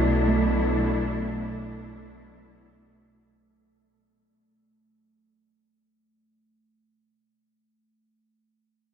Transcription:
Already playing: B1 B2 F#3 A3 D4 E4 A4
0.28 A3

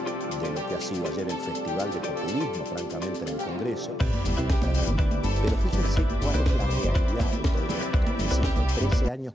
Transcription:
Already playing: G3 F4 A4 D5
0.06 C4 F4 G4 A4 D5, closed hi-hat, shaker
0.20 closed hi-hat
0.31 closed hi-hat, shaker
0.43 F4 G4 A4 D5, closed hi-hat, shaker
0.56 G4, closed hi-hat, shaker
0.69 G4, closed hi-hat
0.81 closed hi-hat, shaker
0.94 closed hi-hat, shaker
1.05 F4 G4 A4 D5, closed hi-hat, shaker
1.18 closed hi-hat
1.29 A4, muted clean electric guitar stroke, closed hi-hat, shaker
1.42 A4, muted clean electric guitar stroke, closed hi-hat, shaker
1.54 C4 F4 G4 A4 D5, closed hi-hat, shaker
1.67 G4, closed hi-hat
1.79 C4 F4 G4 A4 D5, closed hi-hat, shaker
1.92 closed hi-hat, shaker
2.03 C4 F4 G4 A4 D5, closed hi-hat, shaker
2.17 A4, closed hi-hat
2.28 closed hi-hat, shaker
2.40 F4 G4 A4 D5, closed hi-hat, shaker
2.53 closed hi-hat, shaker
2.65 closed hi-hat, shaker
2.77 closed hi-hat, shaker
2.90 closed hi-hat, shaker
3.02 F4 G4 A4 D5, closed hi-hat, shaker
3.14 closed hi-hat, shaker
3.26 C4 F4 G4 A4 F5, muted clean electric guitar stroke, closed hi-hat, shaker
3.39 G4, muted clean electric guitar stroke, closed hi-hat, shaker
3.63 C4 F4 G4 A4 D5
3.99 C2 C4 E4 G4 B4 C5 D5 E5 B5 D6, kick, closed hi-hat, crash, sub drop, shaker
4.13 closed hi-hat, high conga
4.25 G1, open hi-hat, muted conga, shaker
4.37 C2 E4 B4 C5 E5, closed hi-hat, shaker
4.50 G4, kick, snare, closed hi-hat, shaker
4.62 C2 G4, closed hi-hat, muted conga, shaker
4.74 open hi-hat, shaker
4.87 G1, closed hi-hat, high conga, shaker
4.98 E4 B4 C5 D5, kick, closed hi-hat, shaker
5.11 closed hi-hat, muted conga, high conga
5.24 G1 A4, open hi-hat, shaker
5.36 A4, closed hi-hat, shaker
5.47 E4 G4 B4 D5, kick, snare, closed hi-hat, muted conga, shaker
5.61 closed hi-hat
5.72 G1 C4 E4 G4 B4 D5, open hi-hat, low conga, shaker
5.84 muted clean electric guitar stroke, closed hi-hat, shaker
5.96 C4 E4 G4 B4 C5 D5, kick, closed hi-hat, muted conga, shaker
6.09 closed hi-hat, high conga
6.22 G1, open hi-hat, shaker
6.34 C2 E4 B4 C5 D5, closed hi-hat, muted conga, shaker
6.46 C5, kick, snare, closed hi-hat, shaker
6.59 C2, closed hi-hat, shaker
6.70 open hi-hat, shaker
6.83 G1, closed hi-hat, muted conga, high conga, shaker
6.95 E4 B4 C5 D5, kick, closed hi-hat, shaker
7.08 closed hi-hat
7.20 kick, open hi-hat, muted conga, shaker
7.33 closed hi-hat, high conga, shaker
7.44 C4 E4 G4 B4 D5, kick, snare, closed hi-hat, shaker
7.57 closed hi-hat
7.69 C4 E4 G4 B4 D5, open hi-hat, muted conga, low conga, shaker
7.81 muted clean electric guitar stroke, closed hi-hat, shaker
7.93 C2 C4 E4 G4 B4 C5 D5, kick, closed hi-hat, shaker
8.07 closed hi-hat, muted conga, high conga
8.19 G1, open hi-hat, shaker
8.31 C2 E4 B4 C5 D5, closed hi-hat, shaker
8.43 G4, kick, snare, closed hi-hat, shaker
8.56 C2 G4, closed hi-hat, muted conga, shaker
8.68 open hi-hat, shaker
8.80 G1, closed hi-hat, high conga, shaker
8.92 E4 B4 C5 D5, kick, closed hi-hat, muted conga, shaker
9.05 high conga

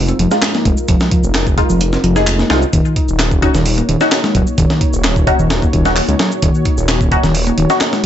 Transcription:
Already playing: F1 G#3 D#4 F4 A#4
0.08 C4, closed hi-hat, shaker
0.19 F1 F3, closed hi-hat
0.31 G#3 D#4 F4, snare, shaker
0.42 snare, clap, closed hi-hat, shaker
0.54 A#3, snare, shaker
0.65 F1 G#3, kick, closed hi-hat
0.77 shaker
0.88 F1 F3, kick, closed hi-hat, shaker
1.00 snare, shaker
1.11 F3, kick, closed hi-hat
1.24 F1, shaker
1.34 snare, clap, closed hi-hat, shaker
1.47 kick, shaker
1.58 G#3 D#4 F4, kick, closed hi-hat
1.70 F1 F3, shaker
1.81 closed hi-hat, shaker
1.93 C4, snare, shaker
2.04 F1 F3, closed hi-hat
2.16 G#3 D#4 G#4, snare, shaker
2.27 clap, closed hi-hat, shaker
2.39 A#3, snare, shaker
2.50 C2 G#3 D#4 F4, snare, closed hi-hat
2.62 shaker
2.73 D#1 D#3 A#3 F#4 C#5, kick, closed hi-hat, shaker
2.85 shaker
2.96 D#4, kick, closed hi-hat
3.08 D#1, shaker
3.19 snare, clap, closed hi-hat, shaker
3.31 kick, shaker
3.42 C#4 D#4 F#4, kick, closed hi-hat
3.54 D#1 D#3, snare, shaker
3.66 open hi-hat, shaker
3.78 A#3, closed hi-hat, shaker
3.89 D#1 D#3, closed hi-hat
4.01 C#4 D#4 F#4, snare, shaker
4.12 snare, clap, closed hi-hat, shaker
4.24 G#3, snare, shaker
4.35 D#1 F#3, kick, closed hi-hat
4.47 shaker
4.58 D#1 D#3, kick, closed hi-hat, shaker
4.70 snare, shaker
4.81 D#4, kick, closed hi-hat
4.93 D#1, shaker
5.04 snare, clap, closed hi-hat, shaker
5.16 kick, shaker
5.27 C#4 D#4 F#4, kick, closed hi-hat
5.39 D#1 D#3, shaker
5.50 snare, closed hi-hat, shaker
5.62 A#3, kick, shaker
5.73 D#1 D#3, kick, closed hi-hat
5.85 C#4 D#4 F#4, snare, shaker
5.96 clap, open hi-hat, shaker
6.08 C#2 G#3, closed hi-hat, shaker
6.19 F#3, snare, closed hi-hat
6.32 shaker
6.42 D#1 D#3, kick, closed hi-hat, shaker
6.55 shaker
6.65 D#4, kick, closed hi-hat
6.78 D#1, shaker
6.88 snare, clap, closed hi-hat, shaker
7.01 kick, shaker
7.12 C#4 D#4 F#4, kick, closed hi-hat
7.24 D#1 D#3, snare, shaker
7.35 open hi-hat, shaker
7.47 A#3, closed hi-hat, shaker
7.58 D#1 D#3, closed hi-hat
7.70 C#4 D#4 F#4, snare, shaker
7.81 snare, clap, closed hi-hat, shaker
7.93 G#3, snare, shaker

